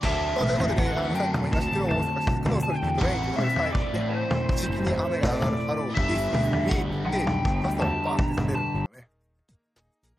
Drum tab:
CC |x---------------|----------------|----------------|
SD |----------------|------------o---|----------------|
T2 |--o----o----oo--|--o----o----oo--|--o----o----oo--|
FT |o--o---o--o--o--|o--o---o--o--o--|o--o---o--o--o--|
BD |o---o---o---o---|o---o---o---o---|o---o---o---o---|